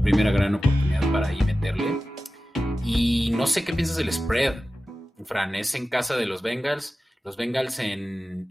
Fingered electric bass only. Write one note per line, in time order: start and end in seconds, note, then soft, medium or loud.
0.00 0.40 B1 medium
0.66 1.32 C#2 medium
1.41 1.75 G#1 medium
2.57 2.91 B1 medium
2.95 3.29 C#2 medium
3.73 4.40 E2 medium
4.49 4.82 B1 medium
6.03 6.56 B1 medium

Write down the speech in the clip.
primera gran oportunidad para ahí meterle. Y no sé qué piensas del spread, Fran. Es en casa de los Bengals. Los Bengals en,